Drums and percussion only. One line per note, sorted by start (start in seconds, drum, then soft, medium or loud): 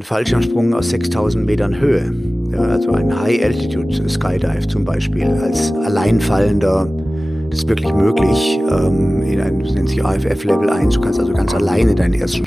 0.28 shaker soft
0.61 shaker medium
0.80 shaker soft
0.94 shaker soft
1.27 shaker medium
1.46 shaker soft
1.60 shaker soft
1.93 shaker medium
2.13 shaker soft
2.26 shaker soft
2.59 shaker medium
2.78 shaker soft
2.92 shaker soft
3.25 shaker medium
3.44 shaker soft
3.58 shaker soft
3.90 shaker medium
4.10 shaker soft
4.23 shaker soft
4.56 shaker medium
4.75 shaker soft
4.89 shaker soft
5.22 shaker medium
5.41 shaker soft
5.55 shaker soft
5.88 shaker medium
6.07 shaker soft
6.21 shaker soft
6.54 shaker medium
6.73 shaker soft
6.87 shaker soft
7.20 shaker medium
7.39 shaker soft
7.52 shaker soft
7.85 shaker medium
8.05 shaker soft
8.18 shaker soft
8.51 shaker medium
8.71 shaker soft
8.84 shaker soft
9.17 shaker medium
9.37 shaker soft
9.50 shaker soft
9.83 shaker medium
10.02 shaker soft
10.16 shaker soft
10.49 shaker medium
10.68 shaker soft
10.82 kick loud
10.82 shaker soft
11.15 djembe tone medium
11.15 shaker medium
11.34 kick medium
11.34 djembe slap medium
11.34 shaker soft
11.48 finger snap medium
11.48 shaker soft
11.81 djembe bass medium
11.81 shaker medium
12.00 kick loud
12.00 shaker soft
12.15 shaker soft
12.34 djembe slap medium